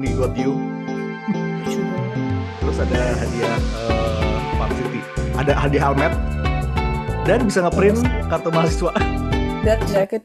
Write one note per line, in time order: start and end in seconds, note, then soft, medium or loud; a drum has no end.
0.00 0.35 G4 medium
0.00 0.34 E5 medium
0.00 0.35 D6 medium
0.06 0.29 G1 medium
0.06 0.31 E3 medium
0.06 0.31 B3 medium
0.06 0.31 D4 medium
0.06 0.31 G4 medium
0.06 open hi-hat medium
0.06 shaker soft
0.23 low bongo medium
0.23 shaker medium
0.38 0.83 E3 medium
0.38 0.83 A3 medium
0.38 0.83 C4 medium
0.38 0.84 G4 loud
0.38 2.91 A4 medium
0.38 2.91 G5 medium
0.38 2.91 C6 medium
0.38 riser medium
0.87 1.11 E3 medium
0.87 1.11 A3 medium
0.87 1.11 C4 medium
0.87 1.11 G4 medium
1.34 1.58 E3 medium
1.34 1.59 A3 medium
1.34 1.59 C4 medium
1.34 1.59 G4 medium
1.66 1.90 E3 medium
1.66 1.91 A3 medium
1.66 1.91 C4 medium
1.66 1.91 G4 loud
1.66 high tom medium
1.98 mid tom medium
2.15 2.38 E3 medium
2.15 2.39 A3 medium
2.15 2.39 C4 medium
2.15 2.39 G4 medium
2.15 mid tom medium
2.30 mid tom medium
2.61 2.86 E3 medium
2.61 2.86 A3 medium
2.61 2.86 C4 medium
2.61 2.86 G4 medium
2.61 floor tom loud
2.79 floor tom loud
2.93 3.29 D2 loud
2.93 3.39 D3 medium
2.93 3.39 A3 medium
2.93 3.39 C4 medium
2.93 3.09 D4 loud
2.93 3.39 F#4 loud
2.93 7.68 C5 medium
2.93 7.68 F#5 medium
2.93 5.46 D6 medium
2.93 kick loud
2.93 downlifter medium
2.93 low conga medium
2.93 shaker medium
3.12 shaker medium
3.26 low bongo medium
3.26 shaker medium
3.42 3.66 D3 medium
3.42 3.66 A3 medium
3.42 3.66 C4 medium
3.42 3.56 E4 medium
3.42 3.66 F#4 medium
3.42 cross-stick loud
3.42 high bongo medium
3.42 shaker loud
3.57 kick medium
3.57 high bongo medium
3.57 shaker medium
3.76 shaker medium
3.89 4.34 E2 medium
3.89 4.14 D3 medium
3.89 4.14 A3 medium
3.89 4.14 C4 medium
3.89 4.14 F#4 medium
3.89 4.05 F#4 medium
3.89 kick loud
3.89 cross-stick loud
3.89 shaker medium
4.07 shaker medium
4.21 4.46 D3 loud
4.21 4.46 A3 medium
4.21 4.46 C4 medium
4.21 4.46 F#4 loud
4.21 4.68 A4 loud
4.21 kick loud
4.21 low conga medium
4.21 shaker medium
4.39 shaker medium
4.53 4.76 D2 medium
4.53 kick medium
4.53 low conga medium
4.53 shaker medium
4.70 4.94 D3 medium
4.70 4.94 A3 medium
4.70 4.94 C4 medium
4.70 4.94 F#4 medium
4.70 cross-stick loud
4.70 low bongo medium
4.70 shaker medium
4.85 cross-stick loud
4.85 high bongo medium
4.85 shaker medium
5.02 shaker soft
5.17 5.40 C2 medium
5.17 5.42 D3 medium
5.17 5.42 A3 medium
5.17 5.42 C4 medium
5.17 5.42 F#4 medium
5.17 open hi-hat medium
5.17 shaker soft
5.34 low bongo medium
5.34 shaker medium
5.49 6.58 D2 loud
5.49 5.64 D4 loud
5.49 7.70 E6 medium
5.49 kick loud
5.49 low conga medium
5.49 shaker medium
5.66 shaker medium
5.81 low bongo medium
5.81 shaker medium
5.98 6.21 D3 medium
5.98 6.21 A3 medium
5.98 6.21 C4 medium
5.98 6.11 E4 medium
5.98 6.22 F#4 medium
5.98 cross-stick loud
5.98 high bongo medium
5.98 shaker loud
6.13 kick medium
6.13 high bongo medium
6.13 shaker medium
6.31 shaker medium
6.44 6.69 D3 medium
6.44 6.69 A3 medium
6.44 6.69 C4 medium
6.44 6.69 F#4 medium
6.44 6.60 F#4 medium
6.44 kick medium
6.44 shaker medium
6.62 6.95 C2 medium
6.62 shaker medium
6.76 7.01 D3 loud
6.76 7.01 A3 medium
6.76 7.01 C4 medium
6.76 7.01 F#4 loud
6.76 7.23 A4 loud
6.76 kick loud
6.76 low conga medium
6.76 shaker medium
6.94 shaker medium
7.08 7.43 A1 medium
7.08 low conga medium
7.08 shaker soft
7.26 7.49 D3 medium
7.26 7.49 A3 medium
7.26 7.49 C4 medium
7.26 7.49 F#4 medium
7.26 cross-stick loud
7.26 low bongo medium
7.26 shaker medium
7.40 cross-stick loud
7.40 high bongo medium
7.40 shaker medium
7.58 shaker soft
7.72 8.30 E2 loud
7.72 7.97 E3 medium
7.72 7.97 B3 medium
7.72 7.97 D4 medium
7.72 10.04 G4 medium
7.72 7.97 G4 medium
7.72 10.04 E5 medium
7.72 10.04 D6 medium
7.72 open hi-hat medium
7.72 shaker soft
7.89 low bongo medium
7.89 shaker medium
8.04 8.20 D4 loud
8.04 kick loud
8.04 low conga medium
8.04 shaker medium
8.22 shaker medium
8.36 low bongo medium
8.36 shaker medium
8.53 8.77 E3 medium
8.53 8.77 B3 medium
8.53 8.77 D4 medium
8.53 8.66 E4 medium
8.53 8.77 G4 medium
8.53 cross-stick loud
8.53 high bongo medium
8.53 shaker loud
8.68 kick medium
8.68 high bongo medium
8.68 shaker medium
8.86 shaker medium
9.00 9.45 E1 medium
9.00 9.24 E3 medium
9.00 9.24 B3 medium
9.00 9.25 D4 medium
9.00 9.25 G4 medium
9.00 9.15 G4 medium
9.00 kick medium
9.00 cross-stick loud
9.00 shaker medium
9.17 shaker medium
9.31 9.56 E3 medium
9.31 9.56 B3 medium
9.31 9.57 D4 medium
9.31 9.57 G4 loud
9.31 9.79 A4 loud
9.31 kick loud
9.31 low conga medium
9.31 shaker medium
9.49 shaker medium
9.63 9.86 G1 loud
9.63 kick medium
9.63 low conga medium
9.63 shaker soft
9.81 10.04 E3 medium
9.81 10.04 B3 medium
9.81 10.04 D4 medium
9.81 10.04 G4 medium
9.81 cross-stick loud
9.81 low bongo medium
9.81 shaker medium
9.95 cross-stick loud
9.95 high bongo medium
9.95 shaker medium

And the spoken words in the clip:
di Got You. lucu banget Terus ada man. hadiah eh, varsity, ada hadiah helmet dan bisa ngeprint kartu mahasiswa. that jacket